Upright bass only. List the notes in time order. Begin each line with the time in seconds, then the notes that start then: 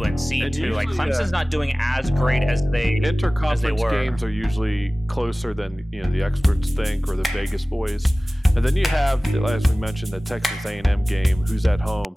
0.04 E1
2.04 F#1
2.84 G#1
3.24 A1
4.44 A1
6.04 F#1
6.44 E1
8.45 F#1
9.24 G#1
9.64 A1
10.85 A1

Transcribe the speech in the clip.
UNC and too. Usually, like Clemson's uh, not doing as great as they interconference as they games are usually closer than you know the experts think or the Vegas boys. And then you have, as we mentioned, the Texas A&M game. Who's at home?